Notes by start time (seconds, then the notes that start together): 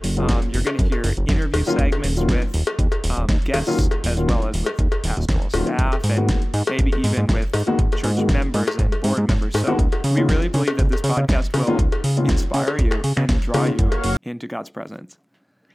0.04 F#1, open hi-hat
0.17 F#3 G#3 A#3 C#4 F4, closed hi-hat
0.29 F#2, kick, snare, closed hi-hat
0.42 closed hi-hat
0.54 F#1, open hi-hat
0.67 closed hi-hat, cowbell
0.79 F#2, kick, closed hi-hat
0.92 closed hi-hat, cowbell
1.04 F#1, open hi-hat
1.17 F#1, closed hi-hat
1.29 F#2, kick, snare, closed hi-hat
1.42 closed hi-hat
1.54 D#1, open hi-hat, cowbell
1.66 D#3 F#3 A#3 C#4 F4, closed hi-hat
1.79 D#2, kick, closed hi-hat
1.92 closed hi-hat, cowbell
2.04 D#1, open hi-hat
2.17 D#3 F#3 A#3 C#4 F4, closed hi-hat
2.29 D#2, kick, snare, closed hi-hat
2.42 closed hi-hat
2.54 D#1, open hi-hat
2.67 closed hi-hat, cowbell
2.79 D#2, kick, closed hi-hat
2.92 closed hi-hat, cowbell
3.04 D#1, open hi-hat
3.17 D#1, closed hi-hat
3.29 D#2, kick, snare, closed hi-hat
3.42 closed hi-hat
3.54 D#1, open hi-hat, cowbell
3.67 D#3 F#3 A#3 C#4 F4, closed hi-hat
3.79 D#2, kick, closed hi-hat
3.91 closed hi-hat, cowbell
4.04 D#1, open hi-hat
4.17 D#3 F#3 A#3 C#4 F4, closed hi-hat
4.29 D#2, kick, snare, closed hi-hat
4.42 closed hi-hat
4.54 D#1, open hi-hat
4.66 closed hi-hat, cowbell
4.79 D#2, kick, closed hi-hat
4.92 closed hi-hat, cowbell
5.04 D#1, open hi-hat
5.17 D#1, closed hi-hat
5.29 D#2, kick, snare, closed hi-hat
5.42 closed hi-hat
5.54 D#1 D#3 F#3 A#3 C#4 F4, open hi-hat, cowbell
5.67 closed hi-hat
5.79 G#1, kick, closed hi-hat
5.92 closed hi-hat, cowbell
6.04 G#2, open hi-hat
6.16 D#3 G#3 A#3 B3 F#4, closed hi-hat
6.29 G#1, kick, snare, closed hi-hat
6.42 closed hi-hat
6.54 G#2, open hi-hat
6.67 closed hi-hat, cowbell
6.79 G#1, kick, closed hi-hat
6.92 closed hi-hat, cowbell
7.04 G#2, open hi-hat
7.17 G#2, closed hi-hat
7.29 G#1, kick, snare, closed hi-hat
7.42 closed hi-hat
7.54 G#2, open hi-hat, cowbell
7.67 D#3 G#3 A#3 B3 F#4, closed hi-hat
7.79 G#1, kick, closed hi-hat
7.92 closed hi-hat, cowbell
8.04 G#2, open hi-hat
8.17 D#3 G#3 A#3 B3 F#4, closed hi-hat
8.29 G#1, kick, snare, closed hi-hat
8.42 closed hi-hat
8.54 G#2, open hi-hat
8.67 closed hi-hat, cowbell
8.79 G#1, kick, closed hi-hat
8.92 closed hi-hat, cowbell
9.04 G#2, open hi-hat
9.17 G#2, closed hi-hat
9.29 G#1, kick, snare, closed hi-hat
9.42 closed hi-hat
9.54 G#2, open hi-hat, cowbell
9.67 D#3 G#3 A#3 B3 F#4, closed hi-hat
9.79 C#2, kick, closed hi-hat
9.92 closed hi-hat, cowbell
10.04 C#3, open hi-hat
10.17 D#3 G#3 B3 C#4 F4, closed hi-hat
10.29 C#2, kick, snare, closed hi-hat
10.42 closed hi-hat
10.54 C#3, open hi-hat
10.67 closed hi-hat, cowbell
10.79 C#2, kick, closed hi-hat
10.92 closed hi-hat, cowbell
11.04 C#3, open hi-hat
11.17 C#3, closed hi-hat
11.29 C#2, kick, snare, closed hi-hat
11.42 closed hi-hat
11.54 C#3, open hi-hat, cowbell
11.67 D#3 G#3 B3 C#4 F4, closed hi-hat
11.79 C#2, kick, closed hi-hat
11.92 closed hi-hat, cowbell
12.04 C#3, open hi-hat
12.16 D#3 G#3 B3 C#4 F4, closed hi-hat
12.29 C#2, kick, snare, closed hi-hat
12.42 closed hi-hat
12.54 C#3, open hi-hat
12.67 closed hi-hat, cowbell
12.79 C#2, kick, closed hi-hat
12.91 finger snap, closed hi-hat, cowbell
13.04 C#3, open hi-hat
13.17 C#3, finger snap, closed hi-hat
13.29 C#2, kick, snare, closed hi-hat
13.42 closed hi-hat
13.54 C#3 D#3 G#3 B3 C#4 F4, open hi-hat, cowbell
13.67 closed hi-hat
13.79 F#2 A#3 F#4 C#5 F5, kick, closed hi-hat
13.92 closed hi-hat, cowbell
14.04 F#1, open hi-hat